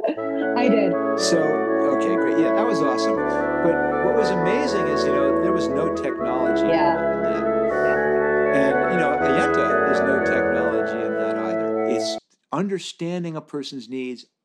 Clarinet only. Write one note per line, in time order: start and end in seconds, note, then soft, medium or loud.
0.17 0.94 C#4 medium
0.93 1.19 G#4 soft
1.18 1.30 F#4 soft
1.31 1.37 E4 soft
1.42 1.69 F#4 soft
1.67 3.15 E4 medium
3.16 3.89 D4 medium
3.91 4.02 A4 medium
4.16 4.27 G#4 soft
4.42 4.53 F#4 soft
4.67 5.20 F#4 medium
5.19 5.69 E4 soft
5.83 5.88 F#4 soft
5.94 6.00 G#4 soft
6.08 6.13 F#4 soft
6.20 6.94 E4 medium
6.95 7.07 B4 soft
7.20 7.35 A4 soft
7.33 7.45 G#4 soft
7.45 7.70 A4 medium
7.70 8.44 F#4 medium
8.45 8.71 C#5 medium
8.70 8.83 B4 medium
8.83 8.89 A4 medium
8.95 9.06 B4 medium
9.20 9.97 G#4 medium
9.95 10.20 D5 medium
10.20 10.61 C#5 medium
10.60 10.72 B4 medium
10.73 11.25 B4 medium
11.24 11.76 A4 soft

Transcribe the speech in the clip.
i did so okay great yeah that was awesome but what was amazing is you know there was no technology yeah. involved in that yeah. And, you know, Ayenta, there's no technology in that either. It's understanding a person's needs,